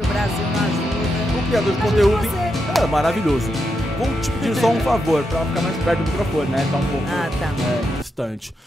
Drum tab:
CC |x-x-x-x-x-x-----|----------------|----------------|----------------|
HH |----------------|o-o-o-o-o-o-o-o-|o-o-o-o-o-o-o-o-|o-o-o-o-o-o-o-o-|
SD |----o-------o---|----o-------oo--|----o-------oo--|----o-------oo--|
T1 |-------------o--|----------------|----------------|----------------|
T2 |--------------o-|----------------|----------------|----------------|
FT |---------------o|----------------|----------------|----------------|
BD |o------oo-o-----|o-----o---o---o-|o-----o---o---o-|o-----o---o---o-|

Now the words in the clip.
o Brasil não ajuda. O criador de Ajude conteúdo você. é maravilhoso. Vou te pedir só um favor, pra ficar mais perto do microfone, né? Tá um pouco Ah, tá. né, distante.